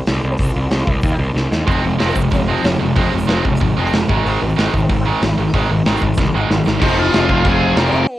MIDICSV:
0, 0, Header, 1, 7, 480
1, 0, Start_track
1, 0, Key_signature, -4, "minor"
1, 0, Tempo, 320684
1, 594, Time_signature, 4, 2, 24, 8
1, 12084, End_track
2, 0, Start_track
2, 0, Title_t, "Lead electric guitar"
2, 0, Program_c, 0, 29
2, 10207, Note_on_c, 0, 63, 72
2, 10223, Note_on_c, 0, 75, 88
2, 10427, Note_off_c, 0, 63, 0
2, 10445, Note_on_c, 0, 65, 81
2, 10465, Note_off_c, 0, 75, 0
2, 10465, Note_on_c, 0, 77, 101
2, 11109, Note_off_c, 0, 65, 0
2, 11169, Note_off_c, 0, 77, 0
2, 11179, Note_on_c, 0, 68, 83
2, 11205, Note_on_c, 0, 80, 103
2, 11612, Note_off_c, 0, 68, 0
2, 11633, Note_on_c, 0, 70, 82
2, 11657, Note_on_c, 0, 82, 107
2, 11671, Note_off_c, 0, 80, 0
2, 12076, Note_off_c, 0, 70, 0
2, 12084, Note_off_c, 0, 82, 0
2, 12084, End_track
3, 0, Start_track
3, 0, Title_t, "Distorted electric guitar"
3, 0, Program_c, 1, 30
3, 2501, Note_on_c, 1, 53, 79
3, 2512, Note_on_c, 1, 56, 91
3, 2516, Note_on_c, 1, 60, 100
3, 2712, Note_off_c, 1, 53, 0
3, 2721, Note_off_c, 1, 56, 0
3, 2730, Note_on_c, 1, 53, 65
3, 2739, Note_on_c, 1, 56, 72
3, 2744, Note_off_c, 1, 60, 0
3, 2955, Note_off_c, 1, 53, 0
3, 2959, Note_off_c, 1, 56, 0
3, 2972, Note_on_c, 1, 53, 85
3, 2977, Note_on_c, 1, 56, 86
3, 2987, Note_on_c, 1, 60, 98
3, 3199, Note_off_c, 1, 53, 0
3, 3212, Note_off_c, 1, 56, 0
3, 3217, Note_on_c, 1, 53, 65
3, 3221, Note_off_c, 1, 60, 0
3, 3229, Note_on_c, 1, 56, 74
3, 3443, Note_off_c, 1, 53, 0
3, 3446, Note_off_c, 1, 56, 0
3, 3461, Note_on_c, 1, 53, 71
3, 3464, Note_on_c, 1, 56, 84
3, 3688, Note_off_c, 1, 53, 0
3, 3689, Note_off_c, 1, 56, 0
3, 3710, Note_on_c, 1, 53, 89
3, 3716, Note_on_c, 1, 56, 99
3, 3720, Note_on_c, 1, 60, 101
3, 3928, Note_off_c, 1, 53, 0
3, 3937, Note_off_c, 1, 56, 0
3, 3946, Note_on_c, 1, 53, 70
3, 3947, Note_off_c, 1, 60, 0
3, 3955, Note_on_c, 1, 56, 80
3, 4166, Note_off_c, 1, 53, 0
3, 4171, Note_off_c, 1, 56, 0
3, 4184, Note_on_c, 1, 53, 66
3, 4189, Note_on_c, 1, 56, 73
3, 4407, Note_off_c, 1, 56, 0
3, 4410, Note_off_c, 1, 53, 0
3, 4425, Note_on_c, 1, 56, 97
3, 4427, Note_on_c, 1, 53, 93
3, 4443, Note_on_c, 1, 60, 93
3, 4660, Note_off_c, 1, 56, 0
3, 4662, Note_off_c, 1, 53, 0
3, 4669, Note_off_c, 1, 60, 0
3, 4682, Note_on_c, 1, 53, 63
3, 4691, Note_on_c, 1, 56, 76
3, 4881, Note_off_c, 1, 53, 0
3, 4896, Note_off_c, 1, 56, 0
3, 4899, Note_on_c, 1, 53, 87
3, 4914, Note_on_c, 1, 56, 89
3, 4925, Note_on_c, 1, 60, 91
3, 5133, Note_off_c, 1, 53, 0
3, 5137, Note_off_c, 1, 56, 0
3, 5151, Note_off_c, 1, 60, 0
3, 5151, Note_on_c, 1, 53, 74
3, 5155, Note_on_c, 1, 56, 77
3, 5374, Note_off_c, 1, 53, 0
3, 5377, Note_off_c, 1, 56, 0
3, 5395, Note_on_c, 1, 53, 78
3, 5395, Note_on_c, 1, 56, 76
3, 5617, Note_off_c, 1, 53, 0
3, 5617, Note_off_c, 1, 56, 0
3, 5642, Note_on_c, 1, 53, 96
3, 5654, Note_on_c, 1, 56, 86
3, 5662, Note_on_c, 1, 60, 107
3, 5870, Note_off_c, 1, 53, 0
3, 5876, Note_off_c, 1, 56, 0
3, 5880, Note_off_c, 1, 60, 0
3, 5885, Note_on_c, 1, 53, 75
3, 5894, Note_on_c, 1, 56, 82
3, 6102, Note_off_c, 1, 53, 0
3, 6107, Note_off_c, 1, 56, 0
3, 6123, Note_on_c, 1, 44, 87
3, 6133, Note_on_c, 1, 51, 97
3, 6142, Note_on_c, 1, 56, 97
3, 6327, Note_off_c, 1, 44, 0
3, 6337, Note_off_c, 1, 51, 0
3, 6342, Note_off_c, 1, 56, 0
3, 6345, Note_on_c, 1, 44, 88
3, 6355, Note_on_c, 1, 51, 99
3, 6360, Note_on_c, 1, 56, 101
3, 6582, Note_off_c, 1, 44, 0
3, 6587, Note_off_c, 1, 51, 0
3, 6590, Note_off_c, 1, 56, 0
3, 6602, Note_on_c, 1, 44, 65
3, 6610, Note_on_c, 1, 51, 77
3, 6815, Note_off_c, 1, 44, 0
3, 6825, Note_off_c, 1, 51, 0
3, 6833, Note_on_c, 1, 44, 82
3, 6846, Note_on_c, 1, 51, 101
3, 6849, Note_on_c, 1, 56, 90
3, 7066, Note_off_c, 1, 44, 0
3, 7073, Note_off_c, 1, 51, 0
3, 7074, Note_off_c, 1, 56, 0
3, 7092, Note_on_c, 1, 44, 68
3, 7098, Note_on_c, 1, 51, 78
3, 7306, Note_off_c, 1, 44, 0
3, 7309, Note_off_c, 1, 51, 0
3, 7330, Note_on_c, 1, 44, 68
3, 7332, Note_on_c, 1, 51, 86
3, 7545, Note_off_c, 1, 44, 0
3, 7546, Note_off_c, 1, 51, 0
3, 7569, Note_on_c, 1, 44, 84
3, 7576, Note_on_c, 1, 51, 91
3, 7582, Note_on_c, 1, 56, 92
3, 7794, Note_off_c, 1, 44, 0
3, 7797, Note_off_c, 1, 51, 0
3, 7801, Note_off_c, 1, 56, 0
3, 7821, Note_on_c, 1, 51, 79
3, 7823, Note_on_c, 1, 44, 72
3, 8031, Note_off_c, 1, 51, 0
3, 8032, Note_off_c, 1, 44, 0
3, 8049, Note_on_c, 1, 44, 71
3, 8053, Note_on_c, 1, 51, 80
3, 8265, Note_off_c, 1, 44, 0
3, 8267, Note_off_c, 1, 51, 0
3, 8291, Note_on_c, 1, 51, 90
3, 8292, Note_on_c, 1, 44, 94
3, 8307, Note_on_c, 1, 56, 94
3, 8515, Note_off_c, 1, 44, 0
3, 8515, Note_off_c, 1, 51, 0
3, 8523, Note_off_c, 1, 56, 0
3, 8545, Note_on_c, 1, 51, 77
3, 8547, Note_on_c, 1, 44, 61
3, 8752, Note_off_c, 1, 51, 0
3, 8753, Note_off_c, 1, 44, 0
3, 8778, Note_on_c, 1, 44, 86
3, 8784, Note_on_c, 1, 51, 95
3, 8792, Note_on_c, 1, 56, 100
3, 8992, Note_off_c, 1, 44, 0
3, 9001, Note_off_c, 1, 51, 0
3, 9005, Note_off_c, 1, 56, 0
3, 9010, Note_on_c, 1, 44, 70
3, 9017, Note_on_c, 1, 51, 71
3, 9224, Note_off_c, 1, 44, 0
3, 9227, Note_off_c, 1, 51, 0
3, 9243, Note_on_c, 1, 44, 72
3, 9255, Note_on_c, 1, 51, 87
3, 9460, Note_off_c, 1, 44, 0
3, 9466, Note_off_c, 1, 51, 0
3, 9497, Note_on_c, 1, 44, 86
3, 9503, Note_on_c, 1, 51, 90
3, 9508, Note_on_c, 1, 56, 97
3, 9712, Note_off_c, 1, 51, 0
3, 9716, Note_off_c, 1, 44, 0
3, 9722, Note_off_c, 1, 56, 0
3, 9730, Note_on_c, 1, 51, 83
3, 9731, Note_on_c, 1, 44, 69
3, 9943, Note_off_c, 1, 44, 0
3, 9943, Note_off_c, 1, 51, 0
3, 9967, Note_on_c, 1, 44, 67
3, 9972, Note_on_c, 1, 51, 78
3, 10180, Note_off_c, 1, 44, 0
3, 10183, Note_off_c, 1, 51, 0
3, 10204, Note_on_c, 1, 53, 88
3, 10219, Note_on_c, 1, 60, 97
3, 10237, Note_on_c, 1, 65, 108
3, 10252, Note_on_c, 1, 68, 114
3, 10906, Note_off_c, 1, 68, 0
3, 10912, Note_on_c, 1, 68, 88
3, 10926, Note_off_c, 1, 65, 0
3, 10932, Note_on_c, 1, 65, 90
3, 10938, Note_off_c, 1, 60, 0
3, 10944, Note_on_c, 1, 60, 76
3, 10949, Note_off_c, 1, 53, 0
3, 10955, Note_on_c, 1, 53, 77
3, 11592, Note_off_c, 1, 53, 0
3, 11610, Note_on_c, 1, 53, 83
3, 11614, Note_off_c, 1, 60, 0
3, 11616, Note_off_c, 1, 68, 0
3, 11626, Note_off_c, 1, 65, 0
3, 11631, Note_on_c, 1, 60, 92
3, 11642, Note_on_c, 1, 65, 85
3, 11654, Note_on_c, 1, 68, 95
3, 12075, Note_off_c, 1, 53, 0
3, 12084, Note_off_c, 1, 60, 0
3, 12084, Note_off_c, 1, 65, 0
3, 12084, Note_off_c, 1, 68, 0
3, 12084, End_track
4, 0, Start_track
4, 0, Title_t, "Distorted electric guitar"
4, 0, Program_c, 2, 30
4, 2519, Note_on_c, 2, 41, 92
4, 2529, Note_on_c, 2, 48, 87
4, 2745, Note_off_c, 2, 41, 0
4, 2751, Note_off_c, 2, 48, 0
4, 2768, Note_on_c, 2, 41, 72
4, 2774, Note_on_c, 2, 48, 75
4, 2981, Note_off_c, 2, 41, 0
4, 2984, Note_off_c, 2, 48, 0
4, 2997, Note_on_c, 2, 41, 95
4, 3005, Note_on_c, 2, 48, 89
4, 3225, Note_off_c, 2, 41, 0
4, 3229, Note_off_c, 2, 48, 0
4, 3245, Note_on_c, 2, 41, 64
4, 3252, Note_on_c, 2, 48, 70
4, 3460, Note_off_c, 2, 41, 0
4, 3463, Note_off_c, 2, 48, 0
4, 3495, Note_on_c, 2, 41, 73
4, 3497, Note_on_c, 2, 48, 82
4, 3702, Note_off_c, 2, 41, 0
4, 3706, Note_off_c, 2, 48, 0
4, 3720, Note_on_c, 2, 41, 87
4, 3730, Note_on_c, 2, 48, 89
4, 3942, Note_off_c, 2, 41, 0
4, 3948, Note_off_c, 2, 48, 0
4, 3960, Note_on_c, 2, 41, 76
4, 3966, Note_on_c, 2, 48, 88
4, 4178, Note_off_c, 2, 41, 0
4, 4181, Note_off_c, 2, 48, 0
4, 4200, Note_on_c, 2, 41, 66
4, 4213, Note_on_c, 2, 48, 72
4, 4418, Note_off_c, 2, 41, 0
4, 4425, Note_off_c, 2, 48, 0
4, 4435, Note_on_c, 2, 41, 86
4, 4446, Note_on_c, 2, 48, 97
4, 4661, Note_off_c, 2, 41, 0
4, 4671, Note_off_c, 2, 48, 0
4, 4679, Note_on_c, 2, 41, 71
4, 4692, Note_on_c, 2, 48, 83
4, 4898, Note_off_c, 2, 41, 0
4, 4905, Note_off_c, 2, 48, 0
4, 4925, Note_on_c, 2, 41, 93
4, 4935, Note_on_c, 2, 48, 93
4, 5151, Note_off_c, 2, 41, 0
4, 5156, Note_off_c, 2, 48, 0
4, 5174, Note_on_c, 2, 41, 62
4, 5174, Note_on_c, 2, 48, 77
4, 5386, Note_off_c, 2, 41, 0
4, 5386, Note_off_c, 2, 48, 0
4, 5408, Note_on_c, 2, 41, 77
4, 5412, Note_on_c, 2, 48, 84
4, 5623, Note_off_c, 2, 41, 0
4, 5625, Note_off_c, 2, 48, 0
4, 5644, Note_on_c, 2, 41, 90
4, 5655, Note_on_c, 2, 48, 96
4, 5871, Note_off_c, 2, 41, 0
4, 5876, Note_off_c, 2, 48, 0
4, 5886, Note_on_c, 2, 41, 79
4, 5898, Note_on_c, 2, 48, 90
4, 6103, Note_off_c, 2, 41, 0
4, 6108, Note_off_c, 2, 48, 0
4, 10191, Note_on_c, 2, 41, 86
4, 10223, Note_on_c, 2, 48, 108
4, 10914, Note_off_c, 2, 48, 0
4, 10932, Note_on_c, 2, 48, 82
4, 10954, Note_off_c, 2, 41, 0
4, 10960, Note_on_c, 2, 41, 78
4, 11605, Note_off_c, 2, 41, 0
4, 11623, Note_on_c, 2, 41, 78
4, 11626, Note_off_c, 2, 48, 0
4, 11655, Note_on_c, 2, 48, 82
4, 11681, Note_on_c, 2, 53, 86
4, 12076, Note_off_c, 2, 41, 0
4, 12084, Note_off_c, 2, 48, 0
4, 12084, Note_off_c, 2, 53, 0
4, 12084, End_track
5, 0, Start_track
5, 0, Title_t, "Distorted electric guitar"
5, 0, Program_c, 3, 30
5, 10178, Note_on_c, 3, 41, 84
5, 10207, Note_on_c, 3, 48, 101
5, 10229, Note_on_c, 3, 53, 104
5, 11112, Note_off_c, 3, 41, 0
5, 11130, Note_on_c, 3, 41, 88
5, 11145, Note_off_c, 3, 48, 0
5, 11156, Note_off_c, 3, 53, 0
5, 11162, Note_on_c, 3, 48, 91
5, 11181, Note_on_c, 3, 53, 92
5, 12066, Note_off_c, 3, 41, 0
5, 12084, Note_off_c, 3, 48, 0
5, 12084, Note_off_c, 3, 53, 0
5, 12084, End_track
6, 0, Start_track
6, 0, Title_t, "Picked electric bass"
6, 0, Program_c, 4, 34
6, 123, Note_on_c, 4, 36, 86
6, 278, Note_off_c, 4, 36, 0
6, 355, Note_on_c, 4, 36, 83
6, 513, Note_off_c, 4, 36, 0
6, 589, Note_on_c, 4, 36, 89
6, 749, Note_off_c, 4, 36, 0
6, 836, Note_on_c, 4, 36, 81
6, 994, Note_off_c, 4, 36, 0
6, 1056, Note_on_c, 4, 36, 88
6, 1221, Note_off_c, 4, 36, 0
6, 1303, Note_on_c, 4, 36, 82
6, 1466, Note_off_c, 4, 36, 0
6, 1545, Note_on_c, 4, 39, 87
6, 1708, Note_off_c, 4, 39, 0
6, 1770, Note_on_c, 4, 36, 83
6, 1938, Note_off_c, 4, 36, 0
6, 2012, Note_on_c, 4, 36, 86
6, 2179, Note_off_c, 4, 36, 0
6, 2261, Note_on_c, 4, 39, 81
6, 2426, Note_off_c, 4, 39, 0
6, 2504, Note_on_c, 4, 29, 89
6, 2668, Note_off_c, 4, 29, 0
6, 2742, Note_on_c, 4, 29, 81
6, 2907, Note_off_c, 4, 29, 0
6, 2996, Note_on_c, 4, 29, 85
6, 3156, Note_off_c, 4, 29, 0
6, 3233, Note_on_c, 4, 29, 83
6, 3394, Note_off_c, 4, 29, 0
6, 3471, Note_on_c, 4, 29, 80
6, 3792, Note_off_c, 4, 29, 0
6, 3951, Note_on_c, 4, 29, 84
6, 4113, Note_off_c, 4, 29, 0
6, 4203, Note_on_c, 4, 29, 81
6, 4361, Note_off_c, 4, 29, 0
6, 4432, Note_on_c, 4, 29, 88
6, 4594, Note_off_c, 4, 29, 0
6, 4690, Note_on_c, 4, 29, 79
6, 4847, Note_off_c, 4, 29, 0
6, 4925, Note_on_c, 4, 29, 85
6, 5083, Note_off_c, 4, 29, 0
6, 5166, Note_on_c, 4, 29, 81
6, 5324, Note_off_c, 4, 29, 0
6, 5411, Note_on_c, 4, 32, 88
6, 5567, Note_off_c, 4, 32, 0
6, 5656, Note_on_c, 4, 29, 85
6, 5811, Note_off_c, 4, 29, 0
6, 5883, Note_on_c, 4, 29, 89
6, 6043, Note_off_c, 4, 29, 0
6, 6130, Note_on_c, 4, 32, 82
6, 6287, Note_off_c, 4, 32, 0
6, 6373, Note_on_c, 4, 32, 88
6, 6529, Note_off_c, 4, 32, 0
6, 6611, Note_on_c, 4, 32, 84
6, 6768, Note_off_c, 4, 32, 0
6, 6846, Note_on_c, 4, 32, 83
6, 7005, Note_off_c, 4, 32, 0
6, 7099, Note_on_c, 4, 32, 87
6, 7254, Note_off_c, 4, 32, 0
6, 7337, Note_on_c, 4, 32, 83
6, 7650, Note_off_c, 4, 32, 0
6, 7821, Note_on_c, 4, 32, 88
6, 7975, Note_off_c, 4, 32, 0
6, 8051, Note_on_c, 4, 32, 84
6, 8208, Note_off_c, 4, 32, 0
6, 8292, Note_on_c, 4, 32, 90
6, 8448, Note_off_c, 4, 32, 0
6, 8526, Note_on_c, 4, 32, 82
6, 8684, Note_off_c, 4, 32, 0
6, 8761, Note_on_c, 4, 32, 86
6, 8921, Note_off_c, 4, 32, 0
6, 9013, Note_on_c, 4, 32, 82
6, 9169, Note_off_c, 4, 32, 0
6, 9247, Note_on_c, 4, 36, 83
6, 9404, Note_off_c, 4, 36, 0
6, 9484, Note_on_c, 4, 32, 85
6, 9642, Note_off_c, 4, 32, 0
6, 9717, Note_on_c, 4, 32, 84
6, 9877, Note_off_c, 4, 32, 0
6, 9962, Note_on_c, 4, 32, 82
6, 10120, Note_off_c, 4, 32, 0
6, 10206, Note_on_c, 4, 29, 96
6, 10598, Note_off_c, 4, 29, 0
6, 10686, Note_on_c, 4, 29, 89
6, 10880, Note_off_c, 4, 29, 0
6, 10919, Note_on_c, 4, 29, 90
6, 11115, Note_off_c, 4, 29, 0
6, 11157, Note_on_c, 4, 29, 96
6, 11549, Note_off_c, 4, 29, 0
6, 11619, Note_on_c, 4, 29, 92
6, 11821, Note_off_c, 4, 29, 0
6, 11867, Note_on_c, 4, 29, 94
6, 12065, Note_off_c, 4, 29, 0
6, 12084, End_track
7, 0, Start_track
7, 0, Title_t, "Drums"
7, 98, Note_on_c, 9, 46, 53
7, 110, Note_on_c, 9, 38, 102
7, 247, Note_off_c, 9, 46, 0
7, 259, Note_off_c, 9, 38, 0
7, 582, Note_on_c, 9, 46, 50
7, 585, Note_on_c, 9, 36, 107
7, 732, Note_off_c, 9, 46, 0
7, 734, Note_off_c, 9, 36, 0
7, 1057, Note_on_c, 9, 46, 50
7, 1069, Note_on_c, 9, 38, 105
7, 1206, Note_off_c, 9, 46, 0
7, 1218, Note_off_c, 9, 38, 0
7, 1304, Note_on_c, 9, 36, 86
7, 1454, Note_off_c, 9, 36, 0
7, 1544, Note_on_c, 9, 46, 49
7, 1545, Note_on_c, 9, 36, 108
7, 1694, Note_off_c, 9, 46, 0
7, 1695, Note_off_c, 9, 36, 0
7, 2048, Note_on_c, 9, 38, 54
7, 2198, Note_off_c, 9, 38, 0
7, 2279, Note_on_c, 9, 38, 83
7, 2428, Note_off_c, 9, 38, 0
7, 2509, Note_on_c, 9, 36, 102
7, 2512, Note_on_c, 9, 46, 54
7, 2659, Note_off_c, 9, 36, 0
7, 2662, Note_off_c, 9, 46, 0
7, 2986, Note_on_c, 9, 46, 54
7, 2997, Note_on_c, 9, 38, 99
7, 3135, Note_off_c, 9, 46, 0
7, 3147, Note_off_c, 9, 38, 0
7, 3228, Note_on_c, 9, 36, 84
7, 3378, Note_off_c, 9, 36, 0
7, 3463, Note_on_c, 9, 46, 56
7, 3468, Note_on_c, 9, 36, 111
7, 3613, Note_off_c, 9, 46, 0
7, 3618, Note_off_c, 9, 36, 0
7, 3954, Note_on_c, 9, 46, 56
7, 3966, Note_on_c, 9, 38, 104
7, 4104, Note_off_c, 9, 46, 0
7, 4116, Note_off_c, 9, 38, 0
7, 4427, Note_on_c, 9, 46, 56
7, 4437, Note_on_c, 9, 36, 106
7, 4577, Note_off_c, 9, 46, 0
7, 4586, Note_off_c, 9, 36, 0
7, 4912, Note_on_c, 9, 46, 48
7, 4924, Note_on_c, 9, 38, 106
7, 5062, Note_off_c, 9, 46, 0
7, 5074, Note_off_c, 9, 38, 0
7, 5164, Note_on_c, 9, 36, 90
7, 5314, Note_off_c, 9, 36, 0
7, 5408, Note_on_c, 9, 46, 51
7, 5409, Note_on_c, 9, 36, 100
7, 5557, Note_off_c, 9, 46, 0
7, 5558, Note_off_c, 9, 36, 0
7, 5883, Note_on_c, 9, 46, 51
7, 5895, Note_on_c, 9, 38, 108
7, 6033, Note_off_c, 9, 46, 0
7, 6045, Note_off_c, 9, 38, 0
7, 6129, Note_on_c, 9, 36, 104
7, 6279, Note_off_c, 9, 36, 0
7, 6379, Note_on_c, 9, 46, 53
7, 6529, Note_off_c, 9, 46, 0
7, 6860, Note_on_c, 9, 46, 51
7, 6872, Note_on_c, 9, 38, 99
7, 7009, Note_off_c, 9, 46, 0
7, 7021, Note_off_c, 9, 38, 0
7, 7095, Note_on_c, 9, 36, 85
7, 7244, Note_off_c, 9, 36, 0
7, 7325, Note_on_c, 9, 46, 52
7, 7330, Note_on_c, 9, 36, 108
7, 7474, Note_off_c, 9, 46, 0
7, 7480, Note_off_c, 9, 36, 0
7, 7817, Note_on_c, 9, 46, 55
7, 7829, Note_on_c, 9, 38, 110
7, 7966, Note_off_c, 9, 46, 0
7, 7978, Note_off_c, 9, 38, 0
7, 8293, Note_on_c, 9, 36, 103
7, 8297, Note_on_c, 9, 46, 57
7, 8442, Note_off_c, 9, 36, 0
7, 8447, Note_off_c, 9, 46, 0
7, 8766, Note_on_c, 9, 46, 55
7, 8778, Note_on_c, 9, 38, 105
7, 8916, Note_off_c, 9, 46, 0
7, 8928, Note_off_c, 9, 38, 0
7, 9009, Note_on_c, 9, 36, 81
7, 9158, Note_off_c, 9, 36, 0
7, 9247, Note_on_c, 9, 36, 103
7, 9270, Note_on_c, 9, 38, 59
7, 9397, Note_off_c, 9, 36, 0
7, 9419, Note_off_c, 9, 38, 0
7, 9738, Note_on_c, 9, 38, 80
7, 9888, Note_off_c, 9, 38, 0
7, 9990, Note_on_c, 9, 38, 79
7, 10140, Note_off_c, 9, 38, 0
7, 10202, Note_on_c, 9, 36, 120
7, 10205, Note_on_c, 9, 49, 122
7, 10205, Note_on_c, 9, 57, 67
7, 10352, Note_off_c, 9, 36, 0
7, 10355, Note_off_c, 9, 49, 0
7, 10355, Note_off_c, 9, 57, 0
7, 10679, Note_on_c, 9, 57, 67
7, 10691, Note_on_c, 9, 38, 111
7, 10829, Note_off_c, 9, 57, 0
7, 10841, Note_off_c, 9, 38, 0
7, 10914, Note_on_c, 9, 36, 91
7, 11064, Note_off_c, 9, 36, 0
7, 11146, Note_on_c, 9, 57, 70
7, 11148, Note_on_c, 9, 36, 117
7, 11296, Note_off_c, 9, 57, 0
7, 11298, Note_off_c, 9, 36, 0
7, 11620, Note_on_c, 9, 57, 69
7, 11632, Note_on_c, 9, 38, 120
7, 11769, Note_off_c, 9, 57, 0
7, 11781, Note_off_c, 9, 38, 0
7, 12084, End_track
0, 0, End_of_file